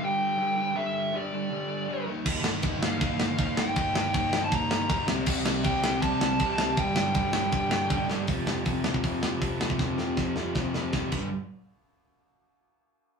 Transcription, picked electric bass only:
2.26 G1
2.63 G1
3.01 G1
3.39 G1
3.57 G1
3.76 G1
4.14 G1
4.52 G1
4.90 G1
5.09 C2
5.27 C2
5.65 C2
6.03 C2
6.40 C2
6.60 C2
6.78 G1
7.15 G1
7.53 G1
7.91 G1
8.09 G1
8.29 F1
8.46 F1
8.66 F1
8.84 F1
9.04 F1
9.23 F1
9.42 F1
9.61 F1
9.80 F1
9.99 F1
10.17 F1
10.37 F1
10.56 F1
10.75 F1
10.93 F1
11.12 G1

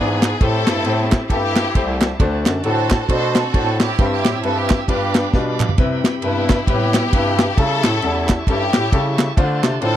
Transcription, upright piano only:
Already playing: E3 B3 E4 G#4 D5
0.41 A2 A3 E4 G4 C5
0.85 A3 E4 G4 C5
1.30 A3 E4 G4 A4
1.75 A3 E4 G4 C5
2.20 D3 A3 D4 F#4 C5
2.64 A3 D4 F#4 A4
3.08 A3 D4 F#4 C5
3.54 A3 D4 F#4 C5
3.98 G2 G3 C4 E4 C5
4.43 G3 C4 E4 B4
4.88 G2 G3 D4 F4 B4
5.33 G3 D4 F4 B4
5.78 C3 G3 C4 E4 B4
6.23 C3 G3 E4 B4
6.68 C3 G3 E4 B4
7.12 C3 G3 E4 B4
7.58 C#3 G3 C#4 E4 A4
8.02 G3 C#4 E4 A4
8.48 G3 C#4 E4 A4
8.93 G3 C#4 E4 A4
9.37 D3 A3 D4 F4 C5
9.81 A3 D4 F4 C5

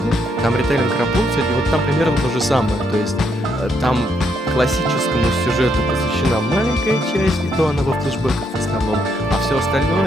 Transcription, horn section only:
Already playing: F3 D4 A#4
3.71 A3 F4 C5
8.81 A#3 A4 D5

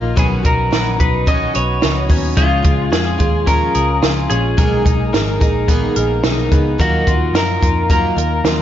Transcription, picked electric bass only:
Already playing: A#1
0.17 B1
0.45 B1
0.72 A#1
1.00 B1
1.56 B1
1.84 C#2
2.10 D#2
2.37 C#2
2.65 C#2
2.92 F2
3.20 D#2
3.76 C#2
4.03 C#2
4.31 A#1
4.58 B1
4.86 B1
5.14 G#1
5.41 A#1
5.97 A#1
6.24 B1
6.52 C#2
6.79 D#2
7.07 D#2
7.33 F#2
7.63 F2
8.17 D#2
8.44 D#2

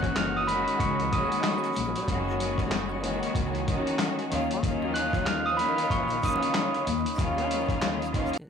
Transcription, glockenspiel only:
Already playing: F#6 F#7
0.16 F6 F7
0.37 D#6 D#7
0.47 B5 B6
0.80 C#6 C#7
1.12 D#6 D#7
4.94 F#6 F#7
5.26 F6 F7
5.46 D#6 D#7
5.57 B5 B6
5.91 C#6 C#7
6.24 D#6 D#7

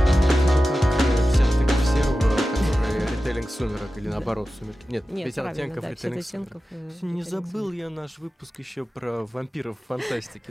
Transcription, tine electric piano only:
Already playing: C#4 E4 F#4 B4 D#5
0.47 C#4 E4 F#4 B4 D#5
0.81 C#4 E4 F#4 B4 D#5
1.33 A#3 C#4 D#4 G#4 C5
1.86 A#3 C#4 D#4 G#4 C5
2.20 A#3 C#4 D#4 G#4 C5
2.72 A#3 C#4 D#4 G#4 C5
3.24 A#3 C#4 D#4 G#4 C5
3.59 A#3 C#4 D#4 G#4 C5
4.10 F#3 A3 B3 E4 G#4
4.63 F#3 A3 B3 E4 G#4
4.97 F#3 A3 B3 E4 G#4
5.49 F#3 A3 B3 E4 G#4
6.02 F#3 A3 B3 E4 G#4
6.36 F#3 A3 B3 E4 G#4

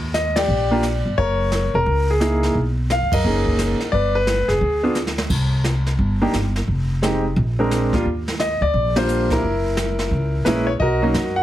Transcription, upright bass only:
Already playing: D#2
0.48 A#1
1.05 G1
1.18 F#1
1.74 E1
1.86 C#2
2.55 B1
3.01 D#2
3.13 F#2
3.24 F#1
3.93 G1
4.48 F1
4.61 D2
5.30 C2
5.99 G1
6.32 G1
6.67 F1
7.36 A#1
8.05 D#2
8.61 D2
8.74 A#1
9.42 F#1
10.11 C#2
10.45 A#1
10.80 B1
11.14 F#2

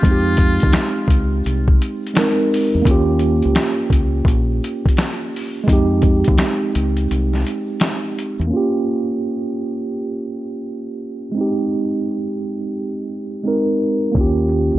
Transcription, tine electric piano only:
0.02 G#3 C4
0.08 D#4 G4
2.14 G#3 C4 D#4
2.18 A#4
2.82 A#3 C#4
2.88 F4 G4
5.64 G#3 C4
5.70 D#4 G4
8.47 A#3 C#4
8.53 F4 G4
11.32 G#3 C4
11.38 D#4 G4
13.43 G#3 C4 D#4
13.48 A#4
14.12 A#3 C#4
14.18 F4 G4

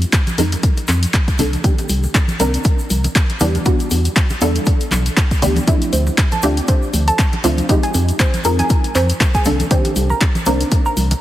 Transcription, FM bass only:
0.38 F2
0.89 F2
1.39 C2
1.89 C2
2.40 C2
2.90 C2
3.41 E2
3.91 E2
4.41 E2
4.92 B1
5.42 D2
5.93 D2
6.43 D2
6.94 D2
7.44 D2
7.94 F2
8.45 F2
8.95 F2
9.46 C2
9.96 C2
10.46 C2
10.97 C2

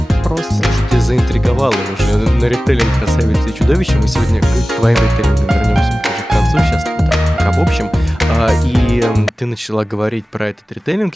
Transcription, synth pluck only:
0.10 C4 F4 G#4
0.37 C4 F4 G#4
0.64 C4 F4 G#4
0.91 C4 F4 G#4
1.18 C4 F4 G#4
1.45 C4 F4 A#4
1.72 C4 F4 G#4
1.99 C4 F4 G#4
2.26 C4 D#4 A#4
2.53 C4 D#4 G4
2.80 C4 D#4 A#4
3.07 C4 D#4 A#4
3.34 C4 D#4 A#4
3.61 C4 D#4 F4
3.88 C4 D#4 A#4
4.15 C4 D#4 A#4
4.42 C#4 F4 G#4 A#4
4.69 C#4 F4 G#4 A#4
4.96 C#4 F4 G#4 A#4
5.23 C#4 F4 G#4 A#4
5.50 C#4 F4 G#4 C#5
5.77 C#4 F4 G#4 C5
6.04 C#4 F4 G#4 A#4
6.31 C#4 F4 G#4 C5
6.59 A#3 D#4 F4 A#4
6.86 A#3 D#4 F4 A#4
7.13 A#3 D#4 F4 A#4
7.40 A#3 D#4 F4 G#4
7.67 A#3 D#4 F4 A#4
7.94 A#3 D#4 F4 A#4
8.21 A#3 D#4 F4 A#4
8.48 A#3 D#4 F4 A#4
8.75 C4 D#4 F4 G#4
9.02 C4 D#4 F4 G#4

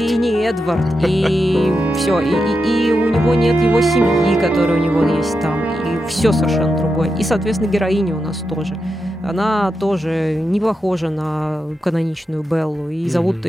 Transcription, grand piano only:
Already playing: D#2 F#3 D#4 A#4
0.75 D#2
1.54 G#3 D#4 B4
2.32 G#3 D#4 B4
3.14 D#2
4.01 G#3 D4 A#4
5.01 G#3 D4 A#4
6.18 D#2
6.25 D#3
6.32 A#3
6.39 D#4
6.46 A#4
6.53 D#5

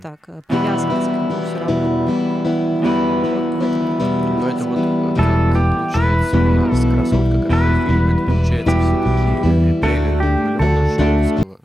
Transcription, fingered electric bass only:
5.18 E1
5.95 E1
6.33 E1
6.72 B1
7.12 B1
7.50 E1
7.89 E1
8.27 E1
8.66 E1
9.06 B1
9.44 E2
9.82 D2
10.60 D2
10.99 D2
11.38 A1

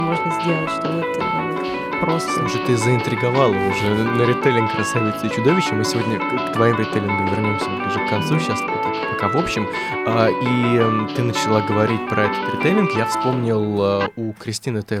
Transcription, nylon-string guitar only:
Already playing: G2 G3 B3 D4
0.12 A2
0.31 E4
0.49 E3 C#4
0.67 E4
0.84 A2 C#4
1.02 B4
1.19 muted nylon-string guitar stroke
1.38 D4
1.55 F#3 C#4
1.74 D4
1.92 A2 C#4
2.10 F#4
2.27 D3
2.46 D4
2.62 F#3 C#4
2.81 D3
2.98 E3
3.16 F#3
3.34 G2
3.70 G3 B3
3.88 D4
4.07 D3
4.24 G4
4.42 A2
4.58 C#4
4.66 E4
4.74 E3 C#4
4.94 E4
5.12 A2 C#4
5.31 B4
5.49 D3
5.67 D4
5.85 F#3 C#4
6.04 D4
6.20 C#4, muted nylon-string guitar stroke
6.40 F#4
6.57 D3
6.73 D4
6.92 F#3 C#4
7.09 D4
7.28 A2 C#4
7.48 A4
7.64 G2
7.82 D4
8.00 G3 B3
8.35 F#2
8.52 G2
8.70 A2 E3 C#4 E4 A4
8.86 E4
9.02 E3 C#4
9.21 A2
9.37 B2
9.54 C#3
9.72 muted nylon-string guitar stroke
9.92 D4
10.09 F#3 C#4
10.28 D4
10.45 A2 C#4
10.65 F#4
10.82 D3
10.99 D4
11.15 F#3 C#4
11.35 D4
11.52 A2 C#4
11.71 A4
12.07 D4
12.23 G3 B3
12.42 D4
12.58 D3 B3
12.76 G4
12.95 A2
13.14 E4
13.29 E3 C#4
14.02 D3

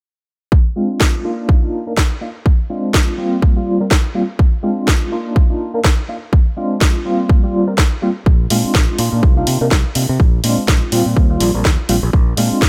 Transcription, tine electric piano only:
0.76 G#3 C4 D4 F4
1.24 A#3 D4 D#4 F4
1.62 A#3 D4 D#4 F4
1.87 A#3 D4 D#4 A#4
2.21 A#3 D4 D#4 F4
2.69 G#3 C4 D4 F4
3.18 G3 A#3 C4 F4
3.56 G3 A#3 C4 F4
3.80 G3 A#3 C4 A#4
4.15 G3 A#3 C4 F4
4.63 G#3 C4 D4 F4
5.12 A#3 D4 D#4 F4
5.50 A#3 D4 D#4 F4
5.74 A#3 D4 D#4 A#4
6.08 A#3 D4 D#4 F4
6.57 G#3 C4 D4 F4
7.05 G3 A#3 C4 F4
7.43 G3 A#3 C4 F4
7.67 G3 A#3 C4 A#4
8.02 G3 A#3 C4 F4
8.50 G#3 C4 D4 F4
8.99 A#3 D4 D#4 F4
9.37 A#3 D4 D#4 F4
9.61 A#3 D4 D#4 A#4
9.95 A#3 D4 D#4 F4
10.44 G#3 C4 D4 F4
10.92 G3 A#3 C4 F4
11.30 G3 A#3 C4 F4
11.54 G3 A#3 C4 A#4
11.89 G3 A#3 C4 F4
12.37 G#3 C4 D4 F4

